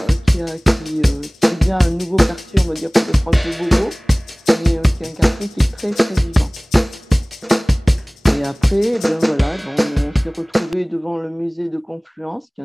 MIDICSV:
0, 0, Header, 1, 2, 480
1, 0, Start_track
1, 0, Tempo, 379747
1, 355, Time_signature, 4, 2, 24, 8
1, 13563, End_track
2, 0, Start_track
2, 0, Title_t, "Drums"
2, 108, Note_on_c, 9, 42, 80
2, 112, Note_on_c, 9, 36, 81
2, 136, Note_on_c, 9, 82, 78
2, 235, Note_off_c, 9, 42, 0
2, 238, Note_off_c, 9, 36, 0
2, 262, Note_off_c, 9, 82, 0
2, 345, Note_on_c, 9, 42, 118
2, 352, Note_on_c, 9, 36, 116
2, 355, Note_on_c, 9, 82, 85
2, 471, Note_off_c, 9, 42, 0
2, 478, Note_off_c, 9, 36, 0
2, 481, Note_off_c, 9, 82, 0
2, 484, Note_on_c, 9, 82, 28
2, 591, Note_on_c, 9, 42, 76
2, 600, Note_off_c, 9, 82, 0
2, 600, Note_on_c, 9, 82, 71
2, 717, Note_off_c, 9, 42, 0
2, 720, Note_off_c, 9, 82, 0
2, 720, Note_on_c, 9, 82, 27
2, 837, Note_on_c, 9, 36, 90
2, 838, Note_on_c, 9, 42, 108
2, 838, Note_on_c, 9, 54, 120
2, 843, Note_off_c, 9, 82, 0
2, 843, Note_on_c, 9, 82, 95
2, 853, Note_on_c, 9, 38, 118
2, 963, Note_off_c, 9, 36, 0
2, 964, Note_off_c, 9, 42, 0
2, 964, Note_off_c, 9, 54, 0
2, 969, Note_off_c, 9, 82, 0
2, 979, Note_off_c, 9, 38, 0
2, 1079, Note_on_c, 9, 42, 80
2, 1089, Note_on_c, 9, 82, 69
2, 1205, Note_off_c, 9, 42, 0
2, 1207, Note_off_c, 9, 82, 0
2, 1207, Note_on_c, 9, 82, 29
2, 1305, Note_on_c, 9, 42, 102
2, 1314, Note_on_c, 9, 36, 90
2, 1324, Note_off_c, 9, 82, 0
2, 1324, Note_on_c, 9, 82, 104
2, 1431, Note_off_c, 9, 42, 0
2, 1440, Note_off_c, 9, 36, 0
2, 1442, Note_off_c, 9, 82, 0
2, 1442, Note_on_c, 9, 82, 28
2, 1552, Note_on_c, 9, 42, 70
2, 1556, Note_off_c, 9, 82, 0
2, 1556, Note_on_c, 9, 82, 75
2, 1678, Note_off_c, 9, 42, 0
2, 1682, Note_off_c, 9, 82, 0
2, 1693, Note_on_c, 9, 82, 30
2, 1791, Note_on_c, 9, 42, 99
2, 1791, Note_on_c, 9, 54, 123
2, 1798, Note_off_c, 9, 82, 0
2, 1798, Note_on_c, 9, 82, 97
2, 1806, Note_on_c, 9, 38, 107
2, 1917, Note_off_c, 9, 42, 0
2, 1917, Note_off_c, 9, 54, 0
2, 1924, Note_off_c, 9, 82, 0
2, 1933, Note_off_c, 9, 38, 0
2, 2038, Note_on_c, 9, 36, 80
2, 2042, Note_on_c, 9, 42, 75
2, 2049, Note_on_c, 9, 82, 85
2, 2165, Note_off_c, 9, 36, 0
2, 2168, Note_off_c, 9, 42, 0
2, 2175, Note_off_c, 9, 82, 0
2, 2277, Note_on_c, 9, 42, 98
2, 2281, Note_on_c, 9, 36, 113
2, 2282, Note_on_c, 9, 82, 88
2, 2403, Note_off_c, 9, 42, 0
2, 2408, Note_off_c, 9, 36, 0
2, 2408, Note_off_c, 9, 82, 0
2, 2522, Note_on_c, 9, 42, 70
2, 2530, Note_on_c, 9, 82, 81
2, 2648, Note_off_c, 9, 42, 0
2, 2656, Note_off_c, 9, 82, 0
2, 2758, Note_on_c, 9, 42, 106
2, 2758, Note_on_c, 9, 54, 116
2, 2763, Note_on_c, 9, 36, 89
2, 2764, Note_on_c, 9, 82, 95
2, 2773, Note_on_c, 9, 38, 120
2, 2885, Note_off_c, 9, 42, 0
2, 2885, Note_off_c, 9, 54, 0
2, 2889, Note_off_c, 9, 36, 0
2, 2891, Note_off_c, 9, 82, 0
2, 2900, Note_off_c, 9, 38, 0
2, 3003, Note_on_c, 9, 42, 76
2, 3006, Note_on_c, 9, 82, 80
2, 3129, Note_off_c, 9, 42, 0
2, 3132, Note_off_c, 9, 82, 0
2, 3134, Note_on_c, 9, 82, 27
2, 3247, Note_on_c, 9, 36, 92
2, 3249, Note_on_c, 9, 42, 96
2, 3256, Note_off_c, 9, 82, 0
2, 3256, Note_on_c, 9, 82, 96
2, 3373, Note_off_c, 9, 36, 0
2, 3375, Note_off_c, 9, 42, 0
2, 3382, Note_off_c, 9, 82, 0
2, 3480, Note_on_c, 9, 42, 80
2, 3496, Note_on_c, 9, 82, 78
2, 3606, Note_off_c, 9, 42, 0
2, 3615, Note_off_c, 9, 82, 0
2, 3615, Note_on_c, 9, 82, 30
2, 3720, Note_on_c, 9, 42, 102
2, 3720, Note_on_c, 9, 54, 121
2, 3721, Note_off_c, 9, 82, 0
2, 3721, Note_on_c, 9, 82, 88
2, 3735, Note_on_c, 9, 38, 114
2, 3846, Note_off_c, 9, 42, 0
2, 3846, Note_off_c, 9, 54, 0
2, 3848, Note_off_c, 9, 82, 0
2, 3848, Note_on_c, 9, 82, 26
2, 3861, Note_off_c, 9, 38, 0
2, 3872, Note_on_c, 9, 38, 37
2, 3964, Note_off_c, 9, 82, 0
2, 3964, Note_on_c, 9, 82, 74
2, 3966, Note_on_c, 9, 42, 76
2, 3968, Note_on_c, 9, 36, 85
2, 3999, Note_off_c, 9, 38, 0
2, 4090, Note_off_c, 9, 82, 0
2, 4093, Note_off_c, 9, 42, 0
2, 4095, Note_off_c, 9, 36, 0
2, 4206, Note_on_c, 9, 49, 105
2, 4208, Note_on_c, 9, 36, 119
2, 4209, Note_on_c, 9, 82, 80
2, 4324, Note_off_c, 9, 82, 0
2, 4324, Note_on_c, 9, 82, 27
2, 4332, Note_off_c, 9, 49, 0
2, 4335, Note_off_c, 9, 36, 0
2, 4447, Note_off_c, 9, 82, 0
2, 4447, Note_on_c, 9, 42, 74
2, 4447, Note_on_c, 9, 82, 66
2, 4573, Note_off_c, 9, 42, 0
2, 4573, Note_off_c, 9, 82, 0
2, 4584, Note_on_c, 9, 82, 27
2, 4690, Note_on_c, 9, 42, 108
2, 4690, Note_on_c, 9, 54, 120
2, 4691, Note_on_c, 9, 36, 94
2, 4698, Note_off_c, 9, 82, 0
2, 4698, Note_on_c, 9, 82, 93
2, 4705, Note_on_c, 9, 38, 114
2, 4816, Note_off_c, 9, 42, 0
2, 4816, Note_off_c, 9, 54, 0
2, 4818, Note_off_c, 9, 36, 0
2, 4824, Note_off_c, 9, 82, 0
2, 4825, Note_on_c, 9, 82, 25
2, 4831, Note_off_c, 9, 38, 0
2, 4941, Note_on_c, 9, 42, 76
2, 4945, Note_off_c, 9, 82, 0
2, 4945, Note_on_c, 9, 82, 72
2, 5067, Note_off_c, 9, 42, 0
2, 5071, Note_off_c, 9, 82, 0
2, 5172, Note_on_c, 9, 36, 92
2, 5173, Note_on_c, 9, 42, 101
2, 5185, Note_on_c, 9, 82, 105
2, 5299, Note_off_c, 9, 36, 0
2, 5299, Note_off_c, 9, 42, 0
2, 5311, Note_off_c, 9, 82, 0
2, 5406, Note_on_c, 9, 82, 78
2, 5419, Note_on_c, 9, 42, 78
2, 5532, Note_off_c, 9, 82, 0
2, 5538, Note_on_c, 9, 82, 31
2, 5545, Note_off_c, 9, 42, 0
2, 5639, Note_off_c, 9, 82, 0
2, 5639, Note_on_c, 9, 82, 100
2, 5652, Note_on_c, 9, 42, 97
2, 5652, Note_on_c, 9, 54, 120
2, 5667, Note_on_c, 9, 38, 114
2, 5766, Note_off_c, 9, 82, 0
2, 5778, Note_off_c, 9, 42, 0
2, 5778, Note_off_c, 9, 54, 0
2, 5794, Note_off_c, 9, 38, 0
2, 5876, Note_on_c, 9, 82, 80
2, 5888, Note_on_c, 9, 36, 81
2, 5889, Note_on_c, 9, 42, 75
2, 6003, Note_off_c, 9, 82, 0
2, 6015, Note_off_c, 9, 36, 0
2, 6016, Note_off_c, 9, 42, 0
2, 6120, Note_on_c, 9, 42, 101
2, 6122, Note_on_c, 9, 82, 89
2, 6127, Note_on_c, 9, 36, 117
2, 6247, Note_off_c, 9, 42, 0
2, 6248, Note_off_c, 9, 82, 0
2, 6248, Note_on_c, 9, 82, 29
2, 6253, Note_off_c, 9, 36, 0
2, 6362, Note_on_c, 9, 42, 74
2, 6373, Note_off_c, 9, 82, 0
2, 6373, Note_on_c, 9, 82, 81
2, 6488, Note_off_c, 9, 42, 0
2, 6500, Note_off_c, 9, 82, 0
2, 6501, Note_on_c, 9, 82, 30
2, 6602, Note_off_c, 9, 82, 0
2, 6602, Note_on_c, 9, 36, 92
2, 6602, Note_on_c, 9, 82, 98
2, 6603, Note_on_c, 9, 42, 93
2, 6603, Note_on_c, 9, 54, 115
2, 6618, Note_on_c, 9, 38, 117
2, 6728, Note_off_c, 9, 36, 0
2, 6728, Note_off_c, 9, 82, 0
2, 6729, Note_off_c, 9, 42, 0
2, 6729, Note_off_c, 9, 54, 0
2, 6730, Note_on_c, 9, 82, 25
2, 6744, Note_off_c, 9, 38, 0
2, 6838, Note_on_c, 9, 42, 73
2, 6840, Note_off_c, 9, 82, 0
2, 6840, Note_on_c, 9, 82, 74
2, 6958, Note_off_c, 9, 82, 0
2, 6958, Note_on_c, 9, 82, 28
2, 6964, Note_off_c, 9, 42, 0
2, 7071, Note_off_c, 9, 82, 0
2, 7071, Note_on_c, 9, 82, 96
2, 7077, Note_on_c, 9, 42, 105
2, 7082, Note_on_c, 9, 36, 97
2, 7197, Note_off_c, 9, 82, 0
2, 7197, Note_on_c, 9, 82, 29
2, 7204, Note_off_c, 9, 42, 0
2, 7208, Note_off_c, 9, 36, 0
2, 7308, Note_off_c, 9, 82, 0
2, 7308, Note_on_c, 9, 82, 78
2, 7325, Note_on_c, 9, 42, 70
2, 7430, Note_off_c, 9, 82, 0
2, 7430, Note_on_c, 9, 82, 28
2, 7452, Note_off_c, 9, 42, 0
2, 7463, Note_on_c, 9, 38, 32
2, 7536, Note_off_c, 9, 82, 0
2, 7536, Note_on_c, 9, 82, 97
2, 7560, Note_on_c, 9, 42, 111
2, 7560, Note_on_c, 9, 54, 116
2, 7575, Note_off_c, 9, 38, 0
2, 7575, Note_on_c, 9, 38, 118
2, 7662, Note_off_c, 9, 82, 0
2, 7686, Note_off_c, 9, 42, 0
2, 7686, Note_off_c, 9, 54, 0
2, 7701, Note_off_c, 9, 38, 0
2, 7770, Note_on_c, 9, 82, 71
2, 7801, Note_on_c, 9, 36, 78
2, 7805, Note_on_c, 9, 42, 78
2, 7896, Note_off_c, 9, 82, 0
2, 7928, Note_off_c, 9, 36, 0
2, 7932, Note_off_c, 9, 42, 0
2, 8011, Note_on_c, 9, 82, 78
2, 8041, Note_on_c, 9, 36, 127
2, 8050, Note_on_c, 9, 42, 108
2, 8138, Note_off_c, 9, 82, 0
2, 8147, Note_on_c, 9, 82, 26
2, 8167, Note_off_c, 9, 36, 0
2, 8176, Note_off_c, 9, 42, 0
2, 8264, Note_off_c, 9, 82, 0
2, 8264, Note_on_c, 9, 82, 72
2, 8291, Note_on_c, 9, 42, 81
2, 8375, Note_off_c, 9, 82, 0
2, 8375, Note_on_c, 9, 82, 25
2, 8418, Note_off_c, 9, 42, 0
2, 8491, Note_off_c, 9, 82, 0
2, 8491, Note_on_c, 9, 82, 94
2, 8518, Note_on_c, 9, 36, 89
2, 8520, Note_on_c, 9, 42, 102
2, 8520, Note_on_c, 9, 54, 119
2, 8535, Note_on_c, 9, 38, 114
2, 8618, Note_off_c, 9, 82, 0
2, 8621, Note_on_c, 9, 82, 24
2, 8644, Note_off_c, 9, 36, 0
2, 8646, Note_off_c, 9, 42, 0
2, 8646, Note_off_c, 9, 54, 0
2, 8662, Note_off_c, 9, 38, 0
2, 8748, Note_off_c, 9, 82, 0
2, 8748, Note_on_c, 9, 82, 71
2, 8759, Note_on_c, 9, 42, 80
2, 8875, Note_off_c, 9, 82, 0
2, 8877, Note_on_c, 9, 82, 28
2, 8886, Note_off_c, 9, 42, 0
2, 8991, Note_off_c, 9, 82, 0
2, 8991, Note_on_c, 9, 82, 93
2, 8994, Note_on_c, 9, 36, 91
2, 8994, Note_on_c, 9, 42, 101
2, 9117, Note_off_c, 9, 82, 0
2, 9120, Note_off_c, 9, 36, 0
2, 9120, Note_off_c, 9, 42, 0
2, 9130, Note_on_c, 9, 82, 28
2, 9235, Note_on_c, 9, 42, 74
2, 9256, Note_off_c, 9, 82, 0
2, 9256, Note_on_c, 9, 82, 75
2, 9362, Note_off_c, 9, 42, 0
2, 9364, Note_off_c, 9, 82, 0
2, 9364, Note_on_c, 9, 82, 28
2, 9381, Note_on_c, 9, 38, 30
2, 9474, Note_on_c, 9, 42, 110
2, 9474, Note_on_c, 9, 54, 122
2, 9476, Note_off_c, 9, 82, 0
2, 9476, Note_on_c, 9, 82, 93
2, 9489, Note_off_c, 9, 38, 0
2, 9489, Note_on_c, 9, 38, 122
2, 9601, Note_off_c, 9, 42, 0
2, 9601, Note_off_c, 9, 54, 0
2, 9603, Note_off_c, 9, 82, 0
2, 9616, Note_off_c, 9, 38, 0
2, 9717, Note_on_c, 9, 36, 77
2, 9723, Note_on_c, 9, 42, 80
2, 9723, Note_on_c, 9, 82, 79
2, 9844, Note_off_c, 9, 36, 0
2, 9849, Note_off_c, 9, 82, 0
2, 9850, Note_off_c, 9, 42, 0
2, 9954, Note_on_c, 9, 36, 115
2, 9956, Note_on_c, 9, 42, 107
2, 9960, Note_on_c, 9, 82, 82
2, 10077, Note_off_c, 9, 82, 0
2, 10077, Note_on_c, 9, 82, 29
2, 10081, Note_off_c, 9, 36, 0
2, 10082, Note_off_c, 9, 42, 0
2, 10197, Note_on_c, 9, 42, 69
2, 10204, Note_off_c, 9, 82, 0
2, 10318, Note_on_c, 9, 82, 26
2, 10323, Note_off_c, 9, 42, 0
2, 10432, Note_off_c, 9, 82, 0
2, 10432, Note_on_c, 9, 82, 95
2, 10434, Note_on_c, 9, 36, 87
2, 10439, Note_on_c, 9, 42, 105
2, 10439, Note_on_c, 9, 54, 124
2, 10455, Note_on_c, 9, 38, 116
2, 10559, Note_off_c, 9, 82, 0
2, 10560, Note_off_c, 9, 36, 0
2, 10566, Note_off_c, 9, 42, 0
2, 10566, Note_off_c, 9, 54, 0
2, 10581, Note_off_c, 9, 38, 0
2, 10669, Note_on_c, 9, 42, 75
2, 10669, Note_on_c, 9, 82, 75
2, 10796, Note_off_c, 9, 42, 0
2, 10796, Note_off_c, 9, 82, 0
2, 10804, Note_on_c, 9, 82, 29
2, 10910, Note_off_c, 9, 82, 0
2, 10910, Note_on_c, 9, 82, 90
2, 10915, Note_on_c, 9, 36, 92
2, 10920, Note_on_c, 9, 42, 88
2, 11037, Note_off_c, 9, 82, 0
2, 11037, Note_on_c, 9, 82, 31
2, 11041, Note_off_c, 9, 36, 0
2, 11046, Note_off_c, 9, 42, 0
2, 11147, Note_off_c, 9, 82, 0
2, 11147, Note_on_c, 9, 82, 78
2, 11166, Note_on_c, 9, 42, 76
2, 11273, Note_off_c, 9, 82, 0
2, 11281, Note_on_c, 9, 82, 26
2, 11293, Note_off_c, 9, 42, 0
2, 11293, Note_on_c, 9, 38, 31
2, 11390, Note_off_c, 9, 82, 0
2, 11390, Note_on_c, 9, 82, 91
2, 11419, Note_off_c, 9, 38, 0
2, 11419, Note_on_c, 9, 38, 69
2, 11517, Note_off_c, 9, 82, 0
2, 11545, Note_off_c, 9, 38, 0
2, 11631, Note_on_c, 9, 82, 66
2, 11658, Note_on_c, 9, 38, 91
2, 11758, Note_off_c, 9, 82, 0
2, 11785, Note_off_c, 9, 38, 0
2, 11873, Note_on_c, 9, 57, 94
2, 11874, Note_on_c, 9, 36, 105
2, 12000, Note_off_c, 9, 36, 0
2, 12000, Note_off_c, 9, 57, 0
2, 12115, Note_on_c, 9, 42, 61
2, 12241, Note_off_c, 9, 42, 0
2, 12349, Note_on_c, 9, 42, 79
2, 12349, Note_on_c, 9, 54, 105
2, 12365, Note_on_c, 9, 38, 97
2, 12476, Note_off_c, 9, 42, 0
2, 12476, Note_off_c, 9, 54, 0
2, 12491, Note_off_c, 9, 38, 0
2, 12596, Note_on_c, 9, 36, 72
2, 12600, Note_on_c, 9, 42, 63
2, 12723, Note_off_c, 9, 36, 0
2, 12726, Note_off_c, 9, 42, 0
2, 12834, Note_on_c, 9, 42, 80
2, 12837, Note_on_c, 9, 36, 80
2, 12960, Note_off_c, 9, 42, 0
2, 12963, Note_off_c, 9, 36, 0
2, 13076, Note_on_c, 9, 42, 59
2, 13202, Note_off_c, 9, 42, 0
2, 13318, Note_on_c, 9, 42, 76
2, 13318, Note_on_c, 9, 54, 110
2, 13333, Note_on_c, 9, 38, 108
2, 13444, Note_off_c, 9, 42, 0
2, 13444, Note_off_c, 9, 54, 0
2, 13459, Note_off_c, 9, 38, 0
2, 13563, End_track
0, 0, End_of_file